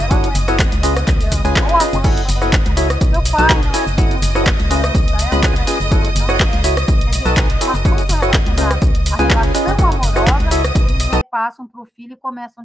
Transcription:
Already playing: D#5 D#6
0.00 F#1
0.11 E4 F#4 A4 C#5 F#5, kick, closed hi-hat, shaker
0.24 closed hi-hat, shaker
0.35 F#1, open hi-hat, shaker
0.48 E4 F#4 A4 C#5 F#5, cross-stick, closed hi-hat, shaker
0.59 kick, clap, closed hi-hat, shaker
0.72 C#2, closed hi-hat, shaker
0.83 C#4 F4 G#4 B4 D#5, open hi-hat, shaker
0.96 cross-stick, closed hi-hat, shaker
1.07 C#2, kick, clap, closed hi-hat, shaker
1.21 open hi-hat, shaker
1.32 kick, open hi-hat, shaker
1.45 C#2 C#4 F4 G#4 B4 G#5, closed hi-hat, shaker
1.56 kick, clap, closed hi-hat, shaker
1.69 closed hi-hat
1.80 C#4 F4 G#4 B4 D#5, open hi-hat, shaker
1.93 F#1, closed hi-hat, shaker
2.04 E4 F#4 A4 C#5 D#5 F#5 D#6, kick, closed hi-hat, crash, shaker
2.17 closed hi-hat
2.29 F#1, open hi-hat, shaker
2.42 E4 F#4 A4 C#5 F#5, cross-stick, shaker
2.53 kick, clap, closed hi-hat, shaker
2.66 C#2, closed hi-hat
2.77 E4 F#4 A4 C#5 E5, open hi-hat, shaker
2.90 cross-stick, closed hi-hat, shaker
3.01 B1, kick, closed hi-hat, shaker
3.14 closed hi-hat
3.25 open hi-hat, shaker
3.38 B1 D#4 F#4 A4 B4 A5, closed hi-hat, shaker
3.49 D#4 F#4 B4 G#5, kick, clap, closed hi-hat, shaker
3.63 closed hi-hat
3.74 E4 F#4 A4 C#5 G#5, open hi-hat, shaker
3.87 F#1, shaker
3.98 E4 F#4 A4 C#5 F#5, kick, closed hi-hat, shaker
4.11 closed hi-hat
4.22 F#1, open hi-hat, shaker
4.35 E4 F#4 A4 C#5 F#5, cross-stick, shaker
4.46 kick, clap, closed hi-hat, shaker
4.59 C#2, closed hi-hat
4.71 C#4 F4 G#4 B4 D#5, open hi-hat, shaker
4.84 cross-stick, closed hi-hat, shaker
4.95 C#2, kick, closed hi-hat, shaker
5.08 closed hi-hat
5.19 open hi-hat, shaker
5.32 C#2 C#4 F4 G#4 B4 B5, closed hi-hat, shaker
5.43 C#4 F4 G#4 B4 G#5, kick, clap, closed hi-hat, shaker
5.56 closed hi-hat
5.67 C#4 F4 G#4 B4 G#5, open hi-hat, shaker
5.80 F#1, shaker
5.91 E4 F#4 A4 C#5 F#5, kick, closed hi-hat, shaker
6.05 closed hi-hat
6.16 F#1, open hi-hat, shaker
6.29 E4 F#4 A4 C#5 F#5, cross-stick, shaker
6.40 kick, clap, closed hi-hat, shaker
6.53 C#2, closed hi-hat
6.64 E4 F#4 A4 C#5 E5, open hi-hat, shaker
6.77 cross-stick, closed hi-hat, shaker
6.88 B1, kick, closed hi-hat, shaker
7.01 closed hi-hat
7.13 open hi-hat, shaker
7.25 B1 D#4 F#4 A4 B4 A5, closed hi-hat, shaker
7.37 D#4 F#4 B4 G#5, kick, clap, closed hi-hat, shaker
7.50 closed hi-hat
7.61 E4 F#4 A4 C#5 G#5, open hi-hat, shaker
7.74 F#1, shaker
7.85 E4 F#4 A4 C#5 F#5, kick, closed hi-hat, shaker
7.98 closed hi-hat, shaker
8.09 F#1, open hi-hat, shaker
8.22 E4 F#4 A4 C#5 F#5, cross-stick, shaker
8.33 kick, clap, closed hi-hat, shaker
8.46 C#2, closed hi-hat
8.58 C#4 F4 G#4 B4 D#5, open hi-hat, shaker
8.71 cross-stick, closed hi-hat, shaker
8.82 C#2, kick, closed hi-hat, shaker
8.95 closed hi-hat
9.06 open hi-hat, shaker
9.19 C#2 C#4 F4 G#4 B4 G#5, closed hi-hat, shaker
9.30 kick, clap, closed hi-hat, shaker
9.43 closed hi-hat
9.54 C#4 F4 G#4 B4 D#5, open hi-hat, shaker
9.67 F#1, shaker
9.79 E4 F#4 A4 C#5 D#5 F#5 D#6, kick, closed hi-hat, shaker
9.92 closed hi-hat
10.03 F#1, open hi-hat, shaker
10.16 E4 F#4 A4 C#5 F#5, cross-stick, shaker
10.27 kick, clap, closed hi-hat, shaker
10.40 C#2, closed hi-hat
10.51 E4 F#4 A4 C#5 E5, open hi-hat, shaker
10.64 cross-stick, closed hi-hat, shaker
10.75 B1, kick, closed hi-hat, shaker
10.89 closed hi-hat
11.00 open hi-hat, shaker
11.12 B1 D#4 F#4 A4 B4 A5, closed hi-hat, shaker

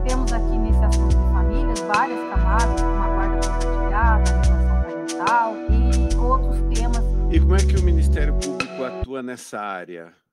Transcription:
Already playing: E1 E4 F#4 B4 D5 E5 A5
0.09 cabasa
0.27 cabasa
0.68 B1
0.80 F#5
0.92 cabasa
1.10 kick, cabasa
1.52 E1
1.76 cabasa
1.94 cross-stick, cabasa
2.35 A1
2.59 cabasa
2.77 E1, cabasa
3.43 cabasa
3.61 cabasa
4.02 B1
4.26 cabasa
4.44 kick, cabasa
5.09 cabasa
5.27 cross-stick, cabasa
5.68 B1
5.93 cabasa
6.09 F#1 F#4, cabasa
6.64 C#5
6.75 cabasa
6.94 cabasa
7.05 E5
7.33 C#2 G#5
7.59 cabasa
7.77 kick, cabasa
8.18 F#1
8.42 cabasa
8.60 cross-stick, cabasa

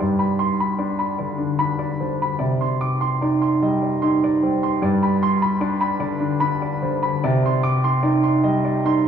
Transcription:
0.00 G2 D5
0.19 B5
0.39 C6
0.60 B5
0.79 D4 D5
0.99 B5
1.19 D3 D5
1.38 D4
1.59 D4 B5
1.79 D5
2.00 D3 C5
2.22 B5
2.39 C3 D5
2.61 C6
2.81 D6
3.01 C6
3.21 D#4 D5
3.42 C6
3.62 G3 D#5
3.82 D5
4.02 D#4 C6
4.24 D5
4.42 G3 C5
4.63 C6
4.82 G2 D5
5.03 B5
5.23 C6
5.42 B5
5.60 D4 D5
5.81 B5
5.99 D3 D5
6.20 D4
6.40 D4 B5
6.62 D5
6.82 D3 C5
7.03 B5
7.24 C3 D5
7.46 C6
7.63 D6
7.84 C6
8.03 D#4 D5
8.24 C6
8.44 G3 D#5
8.65 D5
8.85 D#4 C6

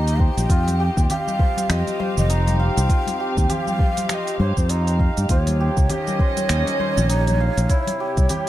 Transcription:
Already playing: D#2 D#3 C#4 D#4 F4 G4 C5 D#5
0.07 open hi-hat, cabasa
0.20 C5 G5, kick
0.37 A#1, open hi-hat, muted conga, cabasa
0.49 F2 F3 F4, kick, open hi-hat, cabasa
0.68 open hi-hat, muted conga, high conga, cabasa
0.80 G4
0.91 C4
0.97 D#2, kick, cabasa
1.10 G4 F5, open hi-hat, low conga, cabasa
1.27 high conga, cabasa
1.39 C5, kick
1.57 open hi-hat, high conga, cabasa
1.70 F2 D#5, finger snap, open hi-hat, cabasa
1.87 open hi-hat, muted conga, cabasa
2.00 C5 F5, high conga
2.17 F1 D#5, low conga, cabasa
2.30 D#4, open hi-hat, cabasa
2.47 open hi-hat, high conga, cabasa
2.60 F5 G5
2.77 C2, open hi-hat, cabasa
2.89 F4, kick, open hi-hat, cabasa
3.07 open hi-hat, muted conga, high conga, cabasa
3.20 G4
3.37 D#2, kick, cabasa
3.44 G5
3.49 G4 F5, open hi-hat, low conga, cabasa
3.67 high conga, cabasa
3.79 C5, kick
3.97 open hi-hat, high conga, cabasa
4.09 D#5 F5, finger snap, open hi-hat, muted conga, cabasa
4.14 D#5
4.27 open hi-hat, cabasa
4.39 G2 C5 C#5, muted conga
4.57 F2 C5, kick, cabasa
4.69 D#4 D#5, open hi-hat, cabasa
4.87 open hi-hat, cabasa
4.99 F5, kick
5.17 G2, open hi-hat, cabasa
5.29 D#2 D#3 F4 C#5, kick, open hi-hat, cabasa
5.47 open hi-hat, muted conga, high conga, cabasa
5.60 G4
5.77 C#2, kick, cabasa
5.89 C#4 G4 D#5, open hi-hat, low conga, cabasa
6.07 high conga, cabasa
6.19 C5, kick
6.37 open hi-hat, high conga, cabasa
6.49 D#2 D#5, finger snap, open hi-hat, cabasa
6.67 open hi-hat, muted conga, cabasa
6.80 C5, high conga
6.97 A#1, low conga, cabasa
7.10 D#4, open hi-hat, cabasa
7.27 open hi-hat, high conga, cabasa
7.40 F5
7.57 A#1, open hi-hat, cabasa
7.69 C3 E4, kick, open hi-hat, cabasa
7.85 G3, open hi-hat, muted conga, high conga, cabasa
8.00 G4
8.17 C2, kick, open hi-hat, cabasa
8.29 G4, open hi-hat, low conga, cabasa

